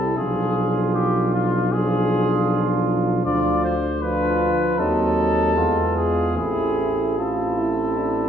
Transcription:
0, 0, Header, 1, 6, 480
1, 0, Start_track
1, 0, Tempo, 770218
1, 109, Time_signature, 4, 2, 24, 8
1, 3468, Tempo, 810811
1, 5080, End_track
2, 0, Start_track
2, 0, Title_t, "Trumpet"
2, 0, Program_c, 0, 56
2, 0, Note_on_c, 0, 69, 56
2, 104, Note_on_c, 0, 68, 54
2, 113, Note_off_c, 0, 69, 0
2, 589, Note_on_c, 0, 67, 47
2, 599, Note_off_c, 0, 68, 0
2, 829, Note_off_c, 0, 67, 0
2, 833, Note_on_c, 0, 65, 59
2, 1074, Note_on_c, 0, 68, 68
2, 1083, Note_off_c, 0, 65, 0
2, 1790, Note_off_c, 0, 68, 0
2, 2030, Note_on_c, 0, 74, 66
2, 2252, Note_off_c, 0, 74, 0
2, 2270, Note_on_c, 0, 72, 60
2, 2502, Note_off_c, 0, 72, 0
2, 2507, Note_on_c, 0, 71, 65
2, 2980, Note_on_c, 0, 69, 72
2, 2990, Note_off_c, 0, 71, 0
2, 3702, Note_off_c, 0, 69, 0
2, 3705, Note_on_c, 0, 68, 53
2, 3938, Note_off_c, 0, 68, 0
2, 3945, Note_on_c, 0, 68, 56
2, 4429, Note_on_c, 0, 69, 45
2, 4438, Note_off_c, 0, 68, 0
2, 5080, Note_off_c, 0, 69, 0
2, 5080, End_track
3, 0, Start_track
3, 0, Title_t, "Flugelhorn"
3, 0, Program_c, 1, 56
3, 0, Note_on_c, 1, 64, 42
3, 90, Note_off_c, 1, 64, 0
3, 113, Note_on_c, 1, 65, 46
3, 1057, Note_off_c, 1, 65, 0
3, 1074, Note_on_c, 1, 65, 45
3, 2008, Note_off_c, 1, 65, 0
3, 2030, Note_on_c, 1, 65, 54
3, 2334, Note_off_c, 1, 65, 0
3, 2506, Note_on_c, 1, 65, 49
3, 2985, Note_on_c, 1, 63, 50
3, 2994, Note_off_c, 1, 65, 0
3, 3468, Note_on_c, 1, 65, 46
3, 3477, Note_off_c, 1, 63, 0
3, 3943, Note_off_c, 1, 65, 0
3, 3950, Note_on_c, 1, 64, 49
3, 4420, Note_off_c, 1, 64, 0
3, 4427, Note_on_c, 1, 64, 44
3, 5080, Note_off_c, 1, 64, 0
3, 5080, End_track
4, 0, Start_track
4, 0, Title_t, "French horn"
4, 0, Program_c, 2, 60
4, 0, Note_on_c, 2, 60, 42
4, 91, Note_off_c, 2, 60, 0
4, 111, Note_on_c, 2, 62, 37
4, 1057, Note_off_c, 2, 62, 0
4, 1076, Note_on_c, 2, 62, 47
4, 2009, Note_off_c, 2, 62, 0
4, 2030, Note_on_c, 2, 62, 44
4, 2334, Note_off_c, 2, 62, 0
4, 2509, Note_on_c, 2, 62, 53
4, 2957, Note_off_c, 2, 62, 0
4, 2982, Note_on_c, 2, 60, 45
4, 3467, Note_on_c, 2, 59, 48
4, 3476, Note_off_c, 2, 60, 0
4, 3945, Note_on_c, 2, 60, 40
4, 3953, Note_off_c, 2, 59, 0
4, 4423, Note_off_c, 2, 60, 0
4, 4426, Note_on_c, 2, 60, 43
4, 5080, Note_off_c, 2, 60, 0
4, 5080, End_track
5, 0, Start_track
5, 0, Title_t, "Trombone"
5, 0, Program_c, 3, 57
5, 0, Note_on_c, 3, 55, 42
5, 90, Note_off_c, 3, 55, 0
5, 111, Note_on_c, 3, 53, 39
5, 1057, Note_off_c, 3, 53, 0
5, 1076, Note_on_c, 3, 53, 50
5, 2009, Note_off_c, 3, 53, 0
5, 2029, Note_on_c, 3, 53, 46
5, 2333, Note_off_c, 3, 53, 0
5, 2506, Note_on_c, 3, 53, 55
5, 2981, Note_on_c, 3, 54, 53
5, 2991, Note_off_c, 3, 53, 0
5, 3463, Note_on_c, 3, 56, 45
5, 3472, Note_off_c, 3, 54, 0
5, 3939, Note_on_c, 3, 57, 38
5, 3948, Note_off_c, 3, 56, 0
5, 4417, Note_off_c, 3, 57, 0
5, 4421, Note_on_c, 3, 65, 58
5, 4661, Note_on_c, 3, 64, 44
5, 4670, Note_off_c, 3, 65, 0
5, 4902, Note_on_c, 3, 62, 52
5, 4911, Note_off_c, 3, 64, 0
5, 5080, Note_off_c, 3, 62, 0
5, 5080, End_track
6, 0, Start_track
6, 0, Title_t, "Bass trombone"
6, 0, Program_c, 4, 57
6, 0, Note_on_c, 4, 36, 46
6, 84, Note_off_c, 4, 36, 0
6, 111, Note_on_c, 4, 35, 49
6, 2004, Note_off_c, 4, 35, 0
6, 2025, Note_on_c, 4, 38, 51
6, 2795, Note_off_c, 4, 38, 0
6, 2980, Note_on_c, 4, 39, 48
6, 3467, Note_on_c, 4, 40, 49
6, 3476, Note_off_c, 4, 39, 0
6, 3942, Note_on_c, 4, 33, 43
6, 3951, Note_off_c, 4, 40, 0
6, 5080, Note_off_c, 4, 33, 0
6, 5080, End_track
0, 0, End_of_file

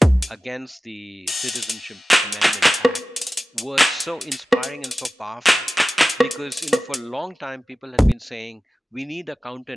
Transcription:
0, 0, Header, 1, 3, 480
1, 0, Start_track
1, 0, Tempo, 419580
1, 1459, Time_signature, 4, 2, 24, 8
1, 9286, End_track
2, 0, Start_track
2, 0, Title_t, "808-style bass"
2, 0, Program_c, 0, 38
2, 9139, Note_on_c, 0, 29, 109
2, 9286, Note_off_c, 0, 29, 0
2, 9286, End_track
3, 0, Start_track
3, 0, Title_t, "Drums"
3, 19, Note_on_c, 9, 42, 78
3, 20, Note_on_c, 9, 36, 94
3, 134, Note_off_c, 9, 36, 0
3, 134, Note_off_c, 9, 42, 0
3, 257, Note_on_c, 9, 42, 88
3, 371, Note_off_c, 9, 42, 0
3, 1459, Note_on_c, 9, 42, 74
3, 1459, Note_on_c, 9, 49, 94
3, 1573, Note_off_c, 9, 49, 0
3, 1574, Note_off_c, 9, 42, 0
3, 1699, Note_on_c, 9, 42, 59
3, 1779, Note_off_c, 9, 42, 0
3, 1779, Note_on_c, 9, 42, 59
3, 1859, Note_off_c, 9, 42, 0
3, 1859, Note_on_c, 9, 42, 58
3, 1939, Note_off_c, 9, 42, 0
3, 1939, Note_on_c, 9, 42, 80
3, 2054, Note_off_c, 9, 42, 0
3, 2419, Note_on_c, 9, 39, 122
3, 2419, Note_on_c, 9, 42, 82
3, 2533, Note_off_c, 9, 42, 0
3, 2534, Note_off_c, 9, 39, 0
3, 2659, Note_on_c, 9, 42, 89
3, 2774, Note_off_c, 9, 42, 0
3, 2778, Note_on_c, 9, 39, 62
3, 2892, Note_off_c, 9, 39, 0
3, 2894, Note_on_c, 9, 42, 75
3, 3009, Note_off_c, 9, 42, 0
3, 3018, Note_on_c, 9, 39, 93
3, 3132, Note_off_c, 9, 39, 0
3, 3134, Note_on_c, 9, 42, 84
3, 3248, Note_off_c, 9, 42, 0
3, 3257, Note_on_c, 9, 37, 96
3, 3372, Note_off_c, 9, 37, 0
3, 3378, Note_on_c, 9, 42, 79
3, 3492, Note_off_c, 9, 42, 0
3, 3618, Note_on_c, 9, 42, 72
3, 3678, Note_off_c, 9, 42, 0
3, 3678, Note_on_c, 9, 42, 61
3, 3738, Note_off_c, 9, 42, 0
3, 3738, Note_on_c, 9, 42, 52
3, 3798, Note_off_c, 9, 42, 0
3, 3798, Note_on_c, 9, 42, 41
3, 3858, Note_off_c, 9, 42, 0
3, 3858, Note_on_c, 9, 42, 79
3, 3973, Note_off_c, 9, 42, 0
3, 4096, Note_on_c, 9, 42, 88
3, 4211, Note_off_c, 9, 42, 0
3, 4338, Note_on_c, 9, 39, 120
3, 4338, Note_on_c, 9, 42, 79
3, 4452, Note_off_c, 9, 42, 0
3, 4453, Note_off_c, 9, 39, 0
3, 4579, Note_on_c, 9, 42, 84
3, 4694, Note_off_c, 9, 42, 0
3, 4819, Note_on_c, 9, 42, 47
3, 4933, Note_off_c, 9, 42, 0
3, 4939, Note_on_c, 9, 42, 79
3, 5053, Note_off_c, 9, 42, 0
3, 5177, Note_on_c, 9, 37, 95
3, 5291, Note_off_c, 9, 37, 0
3, 5299, Note_on_c, 9, 42, 75
3, 5413, Note_off_c, 9, 42, 0
3, 5538, Note_on_c, 9, 42, 58
3, 5619, Note_off_c, 9, 42, 0
3, 5619, Note_on_c, 9, 42, 61
3, 5698, Note_off_c, 9, 42, 0
3, 5698, Note_on_c, 9, 42, 59
3, 5778, Note_off_c, 9, 42, 0
3, 5778, Note_on_c, 9, 42, 79
3, 5893, Note_off_c, 9, 42, 0
3, 6258, Note_on_c, 9, 42, 79
3, 6259, Note_on_c, 9, 39, 117
3, 6373, Note_off_c, 9, 39, 0
3, 6373, Note_off_c, 9, 42, 0
3, 6499, Note_on_c, 9, 42, 91
3, 6613, Note_off_c, 9, 42, 0
3, 6618, Note_on_c, 9, 39, 61
3, 6733, Note_off_c, 9, 39, 0
3, 6734, Note_on_c, 9, 42, 76
3, 6849, Note_off_c, 9, 42, 0
3, 6858, Note_on_c, 9, 39, 91
3, 6972, Note_off_c, 9, 39, 0
3, 6973, Note_on_c, 9, 42, 82
3, 7088, Note_off_c, 9, 42, 0
3, 7097, Note_on_c, 9, 37, 97
3, 7212, Note_off_c, 9, 37, 0
3, 7219, Note_on_c, 9, 42, 75
3, 7333, Note_off_c, 9, 42, 0
3, 7459, Note_on_c, 9, 42, 58
3, 7518, Note_off_c, 9, 42, 0
3, 7518, Note_on_c, 9, 42, 60
3, 7578, Note_off_c, 9, 42, 0
3, 7578, Note_on_c, 9, 42, 58
3, 7638, Note_off_c, 9, 42, 0
3, 7638, Note_on_c, 9, 42, 59
3, 7698, Note_on_c, 9, 37, 72
3, 7699, Note_off_c, 9, 42, 0
3, 7699, Note_on_c, 9, 42, 79
3, 7813, Note_off_c, 9, 37, 0
3, 7814, Note_off_c, 9, 42, 0
3, 7938, Note_on_c, 9, 42, 88
3, 8052, Note_off_c, 9, 42, 0
3, 9139, Note_on_c, 9, 36, 107
3, 9139, Note_on_c, 9, 42, 74
3, 9253, Note_off_c, 9, 36, 0
3, 9253, Note_off_c, 9, 42, 0
3, 9286, End_track
0, 0, End_of_file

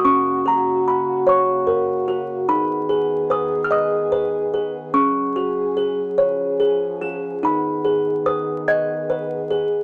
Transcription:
0, 0, Header, 1, 3, 480
1, 0, Start_track
1, 0, Tempo, 814111
1, 31, Time_signature, 6, 3, 24, 8
1, 2911, Tempo, 831025
1, 5742, End_track
2, 0, Start_track
2, 0, Title_t, "Music box"
2, 0, Program_c, 0, 10
2, 28, Note_on_c, 0, 61, 78
2, 28, Note_on_c, 0, 85, 94
2, 270, Note_on_c, 0, 66, 64
2, 277, Note_off_c, 0, 85, 0
2, 281, Note_on_c, 0, 82, 70
2, 499, Note_off_c, 0, 82, 0
2, 517, Note_on_c, 0, 83, 66
2, 746, Note_on_c, 0, 73, 81
2, 759, Note_off_c, 0, 83, 0
2, 760, Note_on_c, 0, 85, 79
2, 984, Note_on_c, 0, 70, 73
2, 986, Note_off_c, 0, 61, 0
2, 1219, Note_off_c, 0, 66, 0
2, 1226, Note_on_c, 0, 66, 71
2, 1268, Note_off_c, 0, 85, 0
2, 1464, Note_off_c, 0, 70, 0
2, 1464, Note_off_c, 0, 73, 0
2, 1465, Note_off_c, 0, 66, 0
2, 1465, Note_on_c, 0, 63, 69
2, 1466, Note_on_c, 0, 83, 95
2, 1705, Note_on_c, 0, 68, 68
2, 1923, Note_off_c, 0, 83, 0
2, 1947, Note_on_c, 0, 71, 70
2, 1954, Note_on_c, 0, 87, 82
2, 2149, Note_on_c, 0, 89, 74
2, 2157, Note_off_c, 0, 87, 0
2, 2185, Note_on_c, 0, 75, 84
2, 2188, Note_off_c, 0, 89, 0
2, 2193, Note_on_c, 0, 87, 89
2, 2423, Note_off_c, 0, 71, 0
2, 2429, Note_off_c, 0, 63, 0
2, 2430, Note_on_c, 0, 71, 75
2, 2668, Note_off_c, 0, 68, 0
2, 2675, Note_on_c, 0, 68, 63
2, 2910, Note_off_c, 0, 75, 0
2, 2911, Note_off_c, 0, 71, 0
2, 2911, Note_on_c, 0, 61, 69
2, 2912, Note_on_c, 0, 85, 87
2, 2913, Note_off_c, 0, 68, 0
2, 2935, Note_off_c, 0, 87, 0
2, 3155, Note_on_c, 0, 66, 58
2, 3391, Note_on_c, 0, 68, 69
2, 3628, Note_off_c, 0, 61, 0
2, 3628, Note_on_c, 0, 73, 73
2, 3630, Note_off_c, 0, 68, 0
2, 3632, Note_off_c, 0, 66, 0
2, 3870, Note_on_c, 0, 68, 68
2, 4089, Note_off_c, 0, 85, 0
2, 4111, Note_on_c, 0, 65, 61
2, 4351, Note_on_c, 0, 63, 69
2, 4352, Note_off_c, 0, 65, 0
2, 4353, Note_off_c, 0, 68, 0
2, 4353, Note_off_c, 0, 73, 0
2, 4361, Note_on_c, 0, 83, 85
2, 4590, Note_on_c, 0, 68, 65
2, 4831, Note_on_c, 0, 71, 65
2, 4831, Note_on_c, 0, 87, 69
2, 4853, Note_off_c, 0, 83, 0
2, 5072, Note_on_c, 0, 92, 88
2, 5074, Note_on_c, 0, 75, 84
2, 5080, Note_off_c, 0, 87, 0
2, 5307, Note_off_c, 0, 71, 0
2, 5313, Note_off_c, 0, 63, 0
2, 5314, Note_on_c, 0, 71, 74
2, 5542, Note_off_c, 0, 68, 0
2, 5549, Note_on_c, 0, 68, 67
2, 5742, Note_off_c, 0, 68, 0
2, 5742, Note_off_c, 0, 71, 0
2, 5742, Note_off_c, 0, 75, 0
2, 5742, Note_off_c, 0, 92, 0
2, 5742, End_track
3, 0, Start_track
3, 0, Title_t, "Brass ensemble"
3, 0, Program_c, 1, 61
3, 0, Note_on_c, 1, 58, 58
3, 0, Note_on_c, 1, 66, 77
3, 26, Note_on_c, 1, 49, 74
3, 1444, Note_off_c, 1, 58, 0
3, 1445, Note_off_c, 1, 66, 0
3, 1449, Note_off_c, 1, 49, 0
3, 1464, Note_on_c, 1, 51, 77
3, 1464, Note_on_c, 1, 59, 66
3, 1467, Note_on_c, 1, 68, 79
3, 2895, Note_off_c, 1, 51, 0
3, 2896, Note_off_c, 1, 59, 0
3, 2897, Note_off_c, 1, 68, 0
3, 2914, Note_on_c, 1, 61, 62
3, 2916, Note_on_c, 1, 54, 67
3, 2918, Note_on_c, 1, 68, 84
3, 3622, Note_off_c, 1, 61, 0
3, 3623, Note_off_c, 1, 54, 0
3, 3624, Note_off_c, 1, 68, 0
3, 3633, Note_on_c, 1, 53, 74
3, 3634, Note_on_c, 1, 68, 77
3, 3636, Note_on_c, 1, 61, 62
3, 4348, Note_off_c, 1, 53, 0
3, 4349, Note_off_c, 1, 68, 0
3, 4350, Note_off_c, 1, 61, 0
3, 4355, Note_on_c, 1, 51, 77
3, 4355, Note_on_c, 1, 59, 68
3, 4357, Note_on_c, 1, 68, 74
3, 5742, Note_off_c, 1, 51, 0
3, 5742, Note_off_c, 1, 59, 0
3, 5742, Note_off_c, 1, 68, 0
3, 5742, End_track
0, 0, End_of_file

